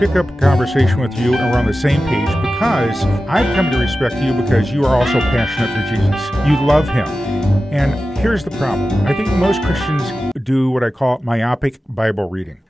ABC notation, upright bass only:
X:1
M:4/4
L:1/8
Q:1/4=163
K:Gmix
V:1 name="Upright bass" clef=bass
D,, z ^F,, z F,, z F,, D,, | C,, z E,, z E,, z E,, C,, | G,,, z B,,, z B,,, z B,,, G,,, | G,,, z B,,, z B,,, z B,,, G,,, |
G,,, z B,,, z B,,, z B,,, G,,, | G,,, z B,,, z B,,, z B,,, G,,, | G,,, z B,,, z B,,, z B,,, G,,, |]